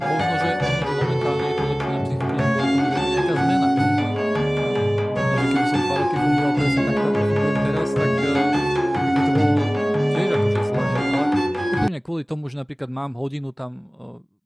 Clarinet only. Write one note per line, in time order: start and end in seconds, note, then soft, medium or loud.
0.01 0.22 F5 medium
0.21 0.60 D5 medium
0.62 0.81 B4 medium
0.83 1.04 G#4 medium
1.02 2.00 F#4 medium
2.38 2.60 A3 medium
2.59 2.80 C#4 medium
2.79 2.82 D4 medium
2.83 2.86 D4 medium
2.87 2.97 D4 medium
2.96 3.19 F#4 medium
3.18 3.36 F4 medium
3.36 3.75 C#4 medium
3.79 4.01 D4 medium
3.99 4.17 B3 medium
4.17 4.38 A3 medium
4.37 4.99 B3 medium
5.17 5.39 F#3 medium
5.37 5.58 C#4 medium
5.56 5.79 D4 medium
5.77 5.99 F#4 medium
5.97 6.16 F4 medium
6.17 6.55 D4 medium
6.58 6.80 C#4 medium
6.79 6.98 A3 medium
6.96 7.14 G#3 medium
7.15 7.24 G#3 medium
7.24 7.31 G#3 medium
7.31 7.78 G#3 medium
7.99 8.19 A3 medium
8.18 8.38 C#4 medium
8.37 8.57 D4 medium
8.56 8.79 F#4 medium
8.77 8.98 F4 medium
8.97 9.36 C#4 medium
9.37 9.55 D4 medium
9.59 9.75 B3 medium
9.79 9.94 A3 medium
9.97 10.54 B3 medium
10.77 11.00 F#3 medium
10.99 11.19 C#4 medium
11.18 11.35 D4 medium
11.37 11.46 F#4 medium
11.60 11.80 F4 medium
11.78 11.88 D4 medium